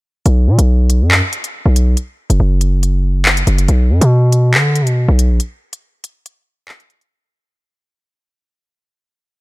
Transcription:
0.26 B1, closed hi-hat
0.47 B2
0.58 B1, closed hi-hat
0.90 closed hi-hat
1.01 F#2
1.11 clap
1.33 closed hi-hat
1.44 closed hi-hat
1.66 B1
1.76 closed hi-hat
1.97 closed hi-hat
2.30 F#1, closed hi-hat
2.40 F#1
2.61 closed hi-hat
2.83 closed hi-hat
3.26 clap
3.37 closed hi-hat
3.47 F#1, closed hi-hat
3.58 closed hi-hat
3.68 B1, closed hi-hat
3.90 F#2
4.01 B2, closed hi-hat
4.32 closed hi-hat
4.54 D3, clap
4.76 closed hi-hat
4.81 B2
4.87 closed hi-hat
5.08 B1
5.19 closed hi-hat
5.30 A#1
5.40 closed hi-hat
5.73 closed hi-hat
6.04 closed hi-hat
6.26 closed hi-hat
6.68 clap
6.80 closed hi-hat
6.90 closed hi-hat
7.01 closed hi-hat

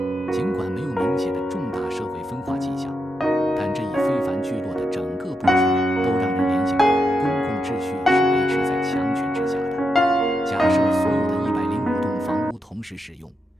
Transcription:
Already playing: F#2 B4
0.28 A#3 F#4
0.97 C#4 F#4 A#4
1.72 A#3 F#4
2.47 C#3
3.21 A#3 D#4 F#4 D#5
3.94 C#4 F#4 C#5
4.75 A#3 F#4
5.44 F#2 F#5
5.49 F#4
5.96 A#3
6.39 C#4
6.79 A#3 G#4 G#5
7.25 C#4
7.68 A#3
8.06 C#3 F#4 F#5
8.50 A#3
8.93 C#4
9.35 A#3
9.78 C#4
9.96 F4 F5
10.20 A#3
10.60 F#2 D#4 D#5
11.05 G#3
11.45 D#4
11.86 B3
12.28 D#4

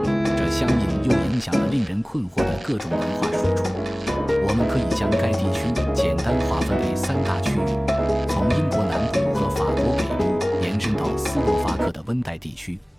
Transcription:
Already playing: D#3 G#3 B3 C#4
0.03 C#2 G#3, high bongo, short guiro, maracas
0.07 E4
0.24 D#3 G#3 B3 E4, high bongo, high conga, high timbale, long guiro, maracas
0.46 high conga, maracas
0.66 C#2 D#3 G#3 B3 E4, high bongo, low bongo, high conga, high timbale, low timbale, short guiro, claves, maracas
0.88 F#3 D#4, high bongo, high conga, short guiro, maracas
1.09 C#2 G#3 B3 C#4 E4, low bongo, high conga, high timbale, long guiro, claves, maracas
1.51 C#2 G#3 B3 C#4 E4, low bongo, high conga, high timbale, long guiro, claves, maracas
2.38 F#1 E3 F#3 A#3 F#4, low bongo, high conga, high timbale, long guiro, claves, maracas
2.80 high bongo, high conga, high timbale, long guiro, maracas
2.91 E3 G#3 B3 D#4
3.01 high bongo, high conga, high timbale, maracas
3.22 G#4, high bongo, high conga, high timbale, short guiro, claves, maracas
3.32 E3 G#3 B3 D#4
3.43 F#2 A#4, short guiro, maracas
3.64 high bongo, high conga, high timbale, long guiro, maracas
3.75 G#3 A#3 C#4 E4
3.85 high bongo, high conga, high timbale, maracas
4.06 C#2 B4, high bongo, low bongo, high timbale, low timbale, short guiro, claves, maracas
4.16 G#3 A#3 C#4 D#4
4.28 A#4, high bongo, short guiro, maracas
4.48 high bongo, high conga, high timbale, long guiro, claves, maracas
4.59 G#3 B3 D#4 E4
4.70 high bongo, high conga, maracas
4.91 B4, high bongo, high conga, high timbale, short guiro, maracas
5.01 G#3 B3 D#4 E4
5.12 F#2 C#5, high conga, low conga, high timbale, short guiro, claves, maracas
5.33 high bongo, high conga, low conga, long guiro, maracas
5.44 A#3 C#4 E4 G#4
5.54 D#2, high bongo, high conga, high timbale, maracas
5.75 C#2 D#5, high bongo, low bongo, high conga, high timbale, short guiro, claves, maracas
5.86 A#3 C#4 E4 G#4
5.97 C#5, high bongo, high conga, short guiro, maracas
6.18 high bongo, high conga, high timbale, long guiro, maracas
6.28 B3 D#4 E4 G#4
6.40 high bongo, high conga, high timbale, maracas
6.61 high bongo, high conga, high timbale, short guiro, claves, maracas
6.70 B3 D#4 E4 F#4
6.82 F#2, short guiro, maracas
7.03 high bongo, high conga, high timbale, long guiro, maracas
7.13 A#3 C#4 E4 G#4
7.25 high bongo, high conga, high timbale, maracas
7.46 C#2, high bongo, low bongo, high conga, high timbale, low timbale, short guiro, claves, maracas
7.56 A#3 C#4 E4 A#4
7.67 high bongo, short guiro, maracas
7.88 E5, high bongo, high conga, high timbale, long guiro, claves, maracas
7.98 B3 D#4 E4 G#4
8.09 G#4, high bongo, high conga, maracas
8.28 B4, high bongo, high conga, high timbale, short guiro, maracas
8.40 B3 D#4 E4 B4
8.50 F#2 D#5, high conga, low conga, high timbale, short guiro, claves, maracas
8.72 E5, high bongo, high conga, low conga, long guiro, maracas
8.82 A#3 C#4 E4 G#4
8.92 D#2 D#5, high bongo, high conga, high timbale, maracas
9.13 C#2 C#5, high bongo, low bongo, high conga, high timbale, short guiro, claves, maracas
9.25 A#3 C#4 E4 G#4
9.35 B4, high bongo, high conga, short guiro, maracas
9.56 A#4, high bongo, high conga, high timbale, long guiro, maracas
9.67 B3 D#4 E4 G#4
9.77 C#4, high bongo, high conga, high timbale, maracas
9.99 E4, high bongo, high conga, high timbale, short guiro, claves, maracas
10.10 B3 D#4 E4 B4
10.19 F#2 G#4, short guiro, maracas
10.41 A#4, high bongo, high conga, high timbale, long guiro, maracas
10.51 A#3 C#4 E4 G#4
10.62 high bongo, high conga, high timbale, maracas
10.83 C#2, high bongo, low bongo, high conga, high timbale, short guiro, claves, maracas
10.93 A#3 C#4 E4 G#4
11.04 F#4, high bongo, high conga, short guiro, maracas
11.25 E4, high bongo, high conga, high timbale, long guiro, claves, maracas
11.36 B3 D#4 E4 G#4
11.47 G#4, high bongo, high conga, maracas
11.67 high bongo, high conga, high timbale, short guiro, maracas
11.79 B3 D#4 E4 A#4

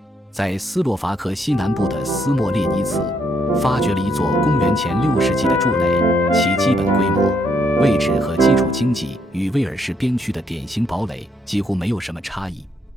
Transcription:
1.49 C2 G4
1.78 E3 G3 G4 C5
2.06 E3 G3 G4 B4
2.35 G1 C5
2.64 E3 G3 G4
2.91 E3 G3 G4 E5
3.20 D2 D5
3.48 F3 B3 F4
3.75 F3 B3 F4 B4
4.04 D2 B4
4.32 F3 B3 F4
4.60 F3 B3 F4
4.88 C2 G4
5.16 G3 C4 E4 C5
5.43 G3 C4 E4 B4
5.71 F2 C5
6.00 A3 C4 F4
6.28 A3 C4 F4 F5
6.58 G2 D5
6.86 G3 B3 F4 B4
7.16 G3 B3 F4 C5
7.45 D2 D5
7.76 G3 B3 F4
8.07 G3 B3 F4
8.38 C2 G3 C4 E4 C5

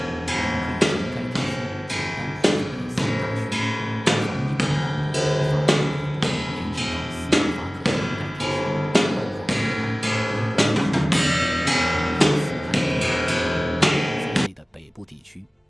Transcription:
0.00 E1
0.27 E1, ride
0.54 E1
0.81 E1, snare, ride
1.08 B1
1.35 G1, kick, ride
1.63 G1
1.89 G1, ride
2.17 G1
2.43 G1, snare, ride
2.72 B1
2.97 A1, kick, ride
3.25 A1
3.52 A1, ride
3.80 A1
4.06 A1, snare, ride
4.33 C#2
4.59 D2, kick, ride
4.86 D2
5.14 D2, ride
5.40 D2
5.68 D2, snare, ride
5.94 D2
6.23 E1, kick, ride
6.49 E1
6.76 E1, ride
7.03 E1
7.31 E1, snare, ride
7.57 F#1
7.86 G1, kick, ride
8.12 G1
8.40 G1, ride
8.66 G1
8.94 G1, snare, ride
9.22 G1
9.49 A1, kick, ride
9.76 A1
10.03 A1, ride
10.31 A1
10.57 A1, snare
10.76 mid tom
10.85 E2
10.93 floor tom
11.12 E1, kick, crash
11.40 E1
11.67 E1, ride
11.94 E1
12.20 D2, snare, ride
12.48 E1
12.74 E1, kick, ride
13.01 E1, ride
13.28 E1, ride
13.55 E1
13.81 D2, snare, ride
14.09 A#1
14.35 B1, kick, ride

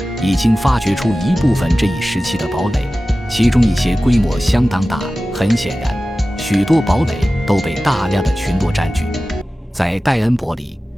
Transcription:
Already playing: A#3 F4 G#4 A#4
0.00 A#2 F5
0.17 C#3 F5 F#5, shaker
0.21 C#5
0.33 G#2 G#5, kick, shaker
0.52 F5
0.67 kick, shaker
0.86 C#3, shaker
1.01 F3 D#5, finger snap, shaker
1.21 G#2
1.36 F1 A#2 A#5, shaker
1.55 C#3 G#4, shaker
1.70 A#1 A#2 A#4, kick, shaker
2.05 shaker
2.20 F#5
2.24 F3 A#4, shaker
2.39 F#3 F4, shaker
2.59 A#2 A#4
2.74 C#3 F#5, kick, shaker
2.93 F3 F5, kick, shaker
3.08 G#1 A#2, kick, shaker
3.28 F5
3.43 F1, shaker
3.62 F3, shaker
3.78 F#3 D#5, finger snap, shaker
3.97 A#2
4.12 C#3, shaker
4.31 F3 G#4, shaker
4.46 G#1 G#2 G#3 A#4, kick, shaker
4.71 C5
4.77 D#4
4.82 shaker
5.01 D#3 A#4
5.16 F#3 F4, shaker
5.35 G#2 A#4
5.50 C3 F5, finger snap, shaker
5.69 D#3 F5 F#5, shaker
5.84 G#2 G#5, kick, shaker
6.04 F5
6.19 F#5, kick, shaker
6.39 D#3, shaker
6.53 F#3 D#5, finger snap, shaker
6.73 G#2
6.88 D#2 C3, shaker
7.07 D#3 G#4, shaker
7.22 F1 G#2 F3 A#4 F5, kick, shaker
7.58 shaker
7.66 G#4
7.76 D#3 A#4, shaker
7.86 F5, shaker
7.91 F3 F4 G#5, shaker
7.99 shaker
8.11 G#2 A#4
8.26 C3, kick, shaker
8.45 D#3 F5, kick, shaker
8.60 G#1 G#2 G#3 F#5, shaker
8.80 F5
8.95 D#2, shaker
9.14 D#3, shaker
9.23 F#4 C5
9.29 D#2 F#3 D#5, finger snap, shaker

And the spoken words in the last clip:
已经发掘出一部分这一时期的堡垒，其中一些规模相当大。很显然，许多堡垒都被大量的群落占据。在戴恩伯里。